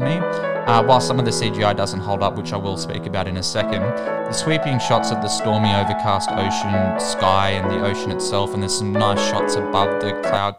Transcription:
Already playing: G#2 E3 B4 D5
0.20 B4 D5
0.43 C#5
0.55 A4
0.67 E2 G#4 B4
1.17 B2
2.15 E2
2.65 E3
3.58 A2 E5
3.69 C#5
3.81 B4 D5
4.05 E3 A4 C#5
4.50 E5
4.62 F#5
4.73 A5
4.84 G#5
4.94 A2 D5 F#5
5.39 A3 E5
5.50 G#5
5.62 F#5 A5
5.85 E5 G#5
6.28 A2 F#5
6.39 A5
6.50 G#5
6.61 F#5
6.73 A3 C#5 E5
6.95 B4 D5
7.18 C#5
7.30 D5
7.42 C#5
7.53 A4
7.64 A2 F#4 B4
8.08 F#3
8.95 G#2 D5
9.05 B4
9.16 A4 C#5
9.39 D3 G#4 B4
9.81 B4 D5
10.23 E2 C#5 E5

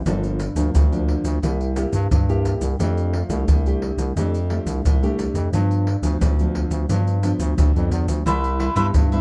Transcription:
0.06 G1 G2 F3 A#3 D4, pandeiro, maracas, surdo
0.23 pandeiro, maracas
0.40 pandeiro, maracas
0.55 D2 F3 A#3 D4, pandeiro, maracas, surdo
0.74 D2 D3, pandeiro, maracas, surdo
0.92 F3 A#3 D4, pandeiro, maracas
1.08 pandeiro, surdo
1.24 D2, pandeiro, maracas
1.42 C2 C3 A#3 E4 G4, pandeiro, maracas, surdo
1.61 pandeiro, maracas
1.76 A#3 E4 G4, pandeiro, maracas
1.93 G2, pandeiro, maracas, surdo
2.11 G2, pandeiro, maracas, surdo
2.28 A#3 E4 G4, pandeiro, maracas
2.45 pandeiro, maracas, surdo
2.61 C2, pandeiro, maracas, surdo
2.79 F2 F3 A3 D4 G4, pandeiro, maracas, surdo
2.97 pandeiro, maracas
3.13 pandeiro
3.29 C2 A3 D4 G4, pandeiro, maracas, surdo
3.48 C2 C3, pandeiro, maracas, surdo
3.66 A3 D4 G4, pandeiro, maracas
3.82 pandeiro, surdo
3.97 C2, pandeiro, maracas
4.16 F2 F3 A3 D4 G4, pandeiro, maracas, surdo
4.34 pandeiro, maracas
4.50 A3 D4 G4, pandeiro
4.66 C2, pandeiro, maracas, surdo
4.84 C2 C3, pandeiro, maracas, surdo
5.03 A3 D4 G4, pandeiro, maracas
5.19 pandeiro, maracas, surdo
5.34 F2, pandeiro, maracas, surdo
5.53 G2 F3 B3 D4, pandeiro, maracas, surdo
5.71 pandeiro, maracas
5.87 pandeiro
6.02 D2 F3 B3 D4, pandeiro, maracas, surdo
6.21 D2 D3, pandeiro, maracas, surdo
6.39 F3 B3 D4, pandeiro, maracas
6.55 pandeiro, surdo
6.70 D2, pandeiro, maracas
6.89 G2 F3 B3 D4, pandeiro, maracas, surdo
7.07 pandeiro, maracas
7.23 F3 B3 D4, pandeiro, maracas
7.39 D2, pandeiro, maracas, surdo
7.57 D2 D3, pandeiro, maracas, surdo
7.75 F2 F3 B3 D4, pandeiro, maracas
7.91 E2, pandeiro, maracas
8.07 D2, pandeiro, maracas, surdo
8.26 C2 C3 G3 E4 B4 C5 E5, pandeiro, maracas, surdo
8.44 pandeiro, maracas
8.59 E4 B4 C5 E5, pandeiro
8.76 G2 G3 B3 E4 B4 C5 E5, pandeiro, maracas, surdo
8.94 G2, pandeiro, maracas, surdo
9.12 G3 B3 E4 B4 C5 E5, pandeiro, maracas

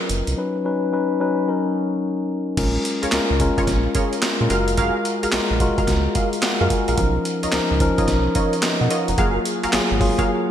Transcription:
Already playing: F#3 C#4 F4 A#4 B4 D#5
0.09 F#1, closed hi-hat
0.27 C2, closed hi-hat
0.37 F#3 C#4 D#4 B4
0.65 F#3 C#4 D#4 B4
0.92 F#3 C#4 D#4 B4
1.20 F#3 C#4 D#4 B4
1.48 F#3 C#4 D#4 A#4
2.57 A#1 G#3 C#4 F4 A#4, kick, closed hi-hat, crash
2.85 closed hi-hat
3.02 C#2 F4 G#4 A#4 C#5, closed hi-hat
3.12 C#2 G#3 C#4 F4 A#4, snare, clap, closed hi-hat
3.31 C#2
3.40 G#3 C#4 F4 A#4, kick, closed hi-hat
3.58 F4 G#4 A#4 C#5, kick, closed hi-hat
3.67 A#1, kick, snare, closed hi-hat
3.95 F4 G#4 A#4 C#5, kick, closed hi-hat
4.13 closed hi-hat
4.22 snare, clap, closed hi-hat
4.40 A#2 G#3 C#4 F4 A#4
4.50 F#1 G#3 F4 F#4 G#4 A#4 F5, closed hi-hat
4.68 closed hi-hat
4.77 F#4 G#4 A#4 F5, kick, closed hi-hat
5.05 closed hi-hat
5.23 A#1 F#4 G#4 A#4 F5, closed hi-hat
5.32 A#1 G#3 F4 F#4 A#4, snare, clap, closed hi-hat
5.51 A#1
5.60 G#3 F4 F#4 A#4, kick, closed hi-hat
5.78 F#4 G#4 A#4 F5, kick, closed hi-hat
5.87 C#2, kick, snare, closed hi-hat
6.15 F#4 G#4 A#4 F5, kick, closed hi-hat
6.33 closed hi-hat
6.42 F#5, snare, clap, closed hi-hat
6.60 F#2 G#3 F4 F#4 G#4 A#4 F5
6.70 G#5, kick, closed hi-hat
6.88 A#1 F#4 G#4 A#4 F5, closed hi-hat
6.98 B1 F3 C#4 D#4 A#4, kick, closed hi-hat
7.25 closed hi-hat
7.43 C#2 F4 A#4 C#5 D#5, closed hi-hat
7.52 C#2 F3 C#4 D#4 A#4, snare, clap, closed hi-hat
7.71 C#2
7.80 F3 C#4 D#4 A#4, kick, closed hi-hat
7.98 F4 A#4 C#5 D#5, kick, closed hi-hat
8.08 B1, kick, snare, closed hi-hat
8.35 F4 A#4 C#5 D#5, kick, closed hi-hat
8.53 closed hi-hat
8.63 B4 D#5, snare, clap, closed hi-hat
8.81 B2 D#5 F#5
8.90 F4 A#4 C#5 D#5, closed hi-hat
9.08 F1 F#5 A#5, closed hi-hat
9.18 F#1 F#3 A#3 F4 F#4 G#4 A#4 F5, kick, closed hi-hat
9.45 closed hi-hat
9.63 G#1 F#4 G#4 A#4 F5, closed hi-hat
9.73 G#1 F#3 A#3 F4 G#4, snare, clap, closed hi-hat
9.91 G#1
10.00 F#3 A#3 F4 G#4, kick, open hi-hat
10.18 F#4 G#4 A#4 F5, kick, closed hi-hat

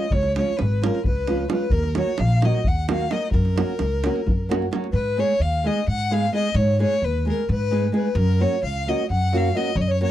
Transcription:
Already playing: D#5
0.11 C#2 C#5, davul low
0.23 davul high
0.36 F3 G#3 C#4 F4 C#5, davul high
0.57 G#1 B4, davul high
0.82 F3 G#3 C#4 F4 A#4, davul high
0.95 davul high
1.04 C#2 B4, davul low
1.27 F3 G#3 C#4 F4, davul high
1.48 F3 G#3 C#4 F4 B4, davul high
1.53 B4
1.70 D#2 A#4, davul low
1.84 davul high
1.95 F#3 A#3 D#4 F#4 C#5, davul high
2.18 A#1 F5, davul high
2.42 F#3 A#3 D#4 F#4 D#5, davul high
2.54 davul high
2.64 D#2 F#5, davul low
2.88 F#3 A#3 D#4 F#4 F5, davul high
3.10 F#3 A#3 D#4 F#4 D#5, davul high
3.31 F#2 A#4, davul low
3.45 davul high
3.56 F#3 A#3 C#4 F#4, davul high
3.79 C#2, davul high
4.04 F#3 A#3 C#4 F#4, davul high
4.16 davul high
4.26 F#2, davul low
4.49 F#3 A#3 C#4 F#4, davul high
4.62 davul high
4.71 F#3 A#3 C#4 F#4, davul high
4.84 davul high
4.92 G#2 B4
5.17 G#3 B3 D#4 G#4 C#5
5.39 D#2 F5
5.64 G#3 B3 D#4 G#4 D#5
5.87 G#2 F#5
6.11 G#3 B3 D#4 G#4 F5
6.32 G#3 B3 D#4 G#4 D#5
6.54 G#2 C#5
6.79 G#3 B3 D#4 G#4 C#5
7.02 D#2 B4
7.25 G#3 B3 D#4 G#4
7.29 A#4
7.49 G#2 B4
7.71 G#3 B3 D#4 G#4
7.92 G#3 B3 D#4 G#4 B4
7.96 B4
8.15 F#2 A#4
8.39 F#3 A#3 C#4 F#4 C#5
8.63 C#2 F5
8.86 F#3 A#3 C#4 F#4 D#5
9.09 F#2 F#5
9.33 F#3 A#3 C#4 F#4 F5
9.37 F5
9.55 F#3 A#3 C#4 F#4 D#5
9.75 F#2 C#5
9.81 D#5
9.88 C#5
9.99 F#3 A#3 C#4 F#4 C#5

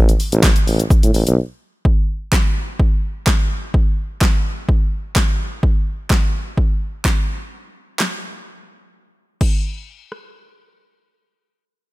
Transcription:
Already playing: A1
0.09 closed hi-hat, shaker
0.20 open hi-hat, shaker
0.32 A1, closed hi-hat, shaker
0.43 kick, snare, clap, shaker
0.56 closed hi-hat, shaker
0.67 A1, open hi-hat, shaker
0.80 closed hi-hat, shaker
0.90 kick, shaker
1.03 A2, closed hi-hat, shaker
1.14 A1, open hi-hat, shaker
1.27 B1, closed hi-hat, shaker
1.85 kick
2.32 kick, snare, clap
2.80 kick
3.27 kick, snare, clap
3.74 kick
4.21 kick, snare, clap
4.69 kick
5.16 kick, snare, clap
5.63 kick
6.10 kick, snare, clap
6.58 kick
7.05 kick, snare, clap
7.99 snare, clap
9.41 kick, crash
10.12 cross-stick

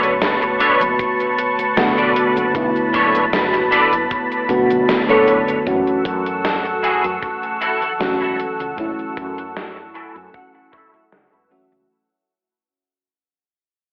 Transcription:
Already playing: F#1 D3 A3 B3 D4 F#4 A4 B4 C#5 A5 C#6
0.03 closed hi-hat, cabasa
0.22 snare, closed hi-hat, cabasa
0.42 muted clean electric guitar stroke, closed hi-hat, cabasa
0.60 D4 A4 B4 C#5, closed hi-hat
0.80 F#1, closed hi-hat, cabasa
0.99 muted clean electric guitar stroke, kick, closed hi-hat, cabasa
1.20 closed hi-hat, cabasa
1.39 closed hi-hat
1.59 muted fretless electric bass stroke, closed hi-hat, cabasa
1.76 F#1 D3 A3 B3 F#4, snare, closed hi-hat, cabasa
1.97 A1 D4 A4 B4 D5, closed hi-hat, cabasa
2.16 closed hi-hat
2.36 F#1, closed hi-hat, cabasa
2.53 B1 D3 A3 B3 E4 B5, kick, closed hi-hat, cabasa
2.76 closed hi-hat, cabasa
2.93 F#1 D4 A4 B4 C#5, kick, closed hi-hat
3.15 closed hi-hat, cabasa
3.33 snare, closed hi-hat, cabasa
3.53 muted clean electric guitar stroke, snare, closed hi-hat, cabasa
3.71 D4 A4 B4 D5, closed hi-hat
3.92 F#1, closed hi-hat, cabasa
4.10 muted clean electric guitar stroke, kick, closed hi-hat, cabasa
4.32 closed hi-hat, cabasa
4.49 F#1 D3 A3 B3 F#4, kick, closed hi-hat
4.70 F#1, closed hi-hat, cabasa
4.89 snare, closed hi-hat, cabasa
5.08 F#1 D3 A3 B3 D4 A4 B4 C#5, closed hi-hat, cabasa
5.27 kick, closed hi-hat
5.48 closed hi-hat, cabasa
5.65 F#1 E3 F#3 A3 C#4 F#4 A4 F#5 C#6 E6, kick, closed hi-hat
5.87 closed hi-hat
6.05 F#2, kick, closed hi-hat
6.26 closed hi-hat
6.44 muted clean electric guitar stroke, snare, closed hi-hat
6.65 muted clean electric guitar stroke, closed hi-hat
6.83 E4 F#4 G#4, closed hi-hat
7.04 F#2, closed hi-hat
7.22 muted clean electric guitar stroke, kick, closed hi-hat
7.43 closed hi-hat
7.61 E4 F#4 A4, closed hi-hat
7.82 muted fretless electric bass stroke, closed hi-hat
7.99 C#2 E3 F#3 A3 C#4 F#4, snare, closed hi-hat
8.21 E1 E4 F#4 A4, closed hi-hat
8.40 closed hi-hat
8.60 C#2, muted clean electric guitar stroke, closed hi-hat
8.77 F#1 E3 F#3 A3 C#4 E4, kick, closed hi-hat
8.99 closed hi-hat
9.17 F#2, kick, closed hi-hat
9.38 closed hi-hat
9.56 muted clean electric guitar stroke, snare, closed hi-hat
9.76 muted clean electric guitar stroke, snare, closed hi-hat
9.95 E4 F#4 A4 G#5, closed hi-hat
10.16 F#2, closed hi-hat
10.34 F#5, muted clean electric guitar stroke, kick, closed hi-hat
10.55 F#5, closed hi-hat
10.72 E4 F#4 A4 E5, kick, closed hi-hat
10.94 muted fretless electric bass stroke, closed hi-hat
11.12 C#2 F#5, snare, closed hi-hat
11.32 E1 E4 F#4 B4 E5, closed hi-hat
11.50 E3 F#3 A3 C#4 F#4 E5, closed hi-hat
11.71 C#2, muted clean electric guitar stroke, closed hi-hat

